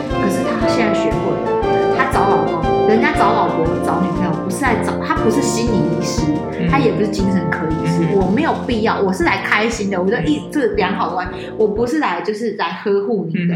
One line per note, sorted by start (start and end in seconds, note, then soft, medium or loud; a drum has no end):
0.09 0.52 A1 medium
0.09 0.42 C4 loud
0.09 0.57 F4 loud
0.09 0.41 C5 loud
0.09 concert bass drum medium
0.09 snare medium
0.26 0.32 F3 medium
0.26 0.32 C4 medium
0.26 0.32 F4 medium
0.43 0.49 F3 medium
0.43 0.49 C4 medium
0.43 0.52 D4 loud
0.43 0.49 F4 medium
0.43 0.51 D5 loud
0.60 1.03 A1 loud
0.60 0.76 D4 loud
0.60 1.08 E4 loud
0.60 1.13 E5 loud
0.60 concert bass drum medium
0.60 snare medium
0.77 0.83 F3 medium
0.77 0.83 C4 medium
0.77 0.94 C4 medium
0.77 0.83 F4 medium
0.94 1.00 F3 medium
0.94 1.58 A3 loud
0.94 1.00 C4 medium
0.94 1.00 F4 medium
1.11 1.53 A1 medium
1.11 1.43 F4 medium
1.11 1.44 F5 loud
1.11 concert bass drum medium
1.11 snare medium
1.11 crash medium
1.28 1.34 F3 medium
1.28 1.34 C4 medium
1.28 1.34 F4 medium
1.44 1.51 F3 medium
1.44 1.50 C4 medium
1.44 1.51 F4 medium
1.44 1.61 A4 loud
1.44 1.53 A5 loud
1.44 snare medium
1.62 2.04 A1 loud
1.62 2.09 D4 loud
1.62 1.94 G4 loud
1.62 1.93 G5 loud
1.62 concert bass drum medium
1.62 snare medium
1.78 1.85 F3 medium
1.78 1.85 C4 medium
1.78 1.85 F4 medium
1.95 2.02 F3 medium
1.95 2.02 C4 medium
1.95 2.02 F4 medium
1.95 2.04 F4 loud
1.95 2.03 F5 loud
2.12 2.54 A1 loud
2.12 2.97 C4 medium
2.12 2.44 G4 loud
2.12 2.44 G5 loud
2.12 concert bass drum medium
2.12 snare medium
2.29 2.36 F3 medium
2.29 2.36 C4 medium
2.29 2.36 F4 medium
2.29 snare medium
2.45 2.52 F3 medium
2.45 2.52 C4 medium
2.45 2.52 F4 medium
2.45 2.55 F4 loud
2.45 2.53 F5 loud
2.45 snare medium
2.63 3.05 A1 loud
2.63 2.99 G4 loud
2.63 2.98 G5 loud
2.63 concert bass drum medium
2.63 snare medium
2.80 2.86 F3 medium
2.80 2.86 C4 medium
2.80 2.86 F4 medium
2.97 3.03 F3 medium
2.97 3.03 C4 medium
2.97 3.03 F4 medium
2.97 3.14 F4 loud
2.97 3.13 F5 loud
3.13 3.56 A#1 loud
3.13 3.61 D4 loud
3.13 3.50 F4 loud
3.13 3.48 F5 loud
3.13 concert bass drum medium
3.13 snare medium
3.30 3.37 F3 medium
3.30 3.37 A#3 medium
3.30 3.37 F4 medium
3.46 3.54 F3 medium
3.46 3.54 A#3 medium
3.46 3.66 C4 loud
3.46 3.54 F4 medium
3.46 3.65 C5 loud
3.46 snare medium
3.64 4.07 F2 loud
3.64 4.66 D4 medium
3.64 4.15 F4 loud
3.64 4.65 D5 medium
3.64 concert bass drum medium
3.64 snare medium
3.81 3.87 F3 medium
3.81 3.87 A#3 medium
3.81 3.87 F4 medium
3.98 4.04 F3 medium
3.98 4.05 A#3 medium
3.98 4.05 F4 medium
4.15 4.57 A#1 medium
4.15 4.32 D4 loud
4.15 concert bass drum medium
4.15 snare medium
4.31 4.38 F3 medium
4.31 4.38 A#3 medium
4.31 4.47 C4 medium
4.31 4.38 F4 medium
4.31 snare medium
4.49 4.55 F3 medium
4.49 4.56 A#3 medium
4.49 4.55 A#3 medium
4.49 4.55 F4 medium
4.49 snare medium
4.65 5.03 F2 medium
4.65 5.12 D4 medium
4.65 concert bass drum medium
4.65 snare medium
4.82 4.88 F3 medium
4.82 4.88 A#3 medium
4.82 4.88 F4 medium
4.99 5.05 F3 medium
4.99 5.05 A#3 medium
4.99 5.06 F4 medium
5.15 5.61 D2 medium
5.15 5.64 F3 medium
5.15 5.63 A#3 medium
5.15 5.24 D4 loud
5.15 5.64 F4 medium
5.15 5.31 D5 loud
5.15 concert bass drum medium
5.15 snare medium
5.15 crash soft
5.32 5.65 A#3 medium
5.32 5.64 A#4 loud
5.50 snare medium
5.67 6.11 D2 medium
5.67 6.14 F3 medium
5.67 6.14 A#3 medium
5.67 5.98 A#3 medium
5.67 6.18 D4 medium
5.67 6.14 F4 medium
5.67 5.98 A#4 loud
5.67 concert bass drum medium
5.67 snare medium
6.00 6.09 C4 medium
6.00 6.16 C5 loud
6.17 6.62 D#2 medium
6.17 6.67 G3 medium
6.17 6.29 A#3 medium
6.17 6.65 A#3 medium
6.17 6.67 C4 medium
6.17 6.67 D#4 medium
6.17 6.45 A#4 loud
6.17 concert bass drum medium
6.17 snare medium
6.34 snare medium
6.43 6.50 A3 medium
6.43 6.51 A4 medium
6.51 6.70 A#3 medium
6.51 6.59 A#4 medium
6.51 snare medium
6.67 7.13 D#2 medium
6.67 7.19 G3 medium
6.67 7.15 G3 medium
6.67 7.15 C4 medium
6.67 7.02 C4 medium
6.67 7.15 D#4 medium
6.67 6.99 C5 medium
6.67 concert bass drum medium
6.67 snare medium
7.02 7.18 G3 medium
7.02 7.09 G4 medium
7.18 7.63 F2 medium
7.18 9.05 F3 medium
7.18 7.63 A3 medium
7.18 9.01 A3 medium
7.18 9.05 C4 medium
7.18 9.01 A4 loud
7.18 concert bass drum medium
7.18 snare medium
7.53 snare soft
7.70 8.14 F2 medium
7.70 8.02 A3 medium
7.70 concert bass drum medium
7.70 snare medium
8.03 8.19 C4 medium
8.20 8.65 F2 medium
8.20 8.52 F3 medium
8.20 concert bass drum medium
8.20 snare medium
8.54 8.62 G3 medium
8.71 9.15 F2 medium
8.71 8.79 F3 medium
8.71 concert bass drum medium
8.71 snare medium
8.88 8.95 A3 medium
9.05 9.12 A3 medium
9.21 9.64 A#1 soft
9.21 9.53 A#3 medium
9.21 concert bass drum medium
9.38 9.44 D4 soft
9.38 9.45 F4 soft
9.38 9.44 A#4 soft
9.38 9.44 D5 soft
9.55 9.72 C4 medium
9.55 9.61 D4 soft
9.55 9.61 F4 soft
9.55 9.61 A#4 soft
9.55 9.61 D5 soft
9.55 snare soft
9.72 10.15 F2 soft
9.72 10.07 A#3 medium
9.72 10.20 D4 soft
9.72 concert bass drum medium
9.89 9.96 D4 soft
9.89 9.95 F4 soft
9.89 9.96 A#4 soft
9.89 9.95 D5 soft
10.06 10.22 F3 medium
10.06 10.13 D4 soft
10.06 10.13 F4 soft
10.06 10.13 A#4 soft
10.06 10.12 D5 soft
10.06 snare soft
10.23 10.66 A#1 medium
10.23 10.55 F3 medium
10.23 10.71 F4 medium
10.23 concert bass drum medium
10.40 10.46 D4 soft
10.40 10.46 F4 soft
10.40 10.47 A#4 soft
10.40 10.46 D5 soft
10.57 10.64 G3 medium
10.57 10.63 D4 soft
10.57 10.63 F4 soft
10.57 10.63 A#4 soft
10.57 10.63 D5 soft
10.57 snare soft
10.74 11.13 F2 medium
10.74 11.05 F3 medium
10.74 11.22 D4 medium
10.74 concert bass drum medium
10.91 10.98 D4 soft
10.91 10.98 F4 soft
10.91 10.97 A#4 soft
10.91 10.97 D5 soft
11.07 11.16 F3 medium
11.07 11.14 D4 soft
11.07 11.14 F4 soft
11.07 11.15 A#4 soft
11.07 11.13 D5 soft
11.07 snare soft
11.24 11.68 A1 medium
11.24 11.56 D3 medium
11.24 11.73 F#4 medium
11.24 concert bass drum medium
11.41 11.49 D4 soft
11.41 11.49 F#4 soft
11.41 11.49 C5 soft
11.41 11.47 D5 soft
11.59 11.74 F#3 medium
11.59 11.65 D4 soft
11.59 11.65 F#4 soft
11.59 11.65 C5 soft
11.59 11.65 D5 soft
11.59 snare soft
11.75 11.88 A1 medium
11.75 11.88 F#3 medium
11.75 11.88 D4 medium
11.75 concert bass drum medium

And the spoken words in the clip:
可是他现在学会了，他找老公，人家找老婆找女朋友不是来找他，不是心理医师，他也不是精神科医师，嗯、我没有必要，我是来开心的，我觉得一这良好的关系，我不是来就是来呵护你的。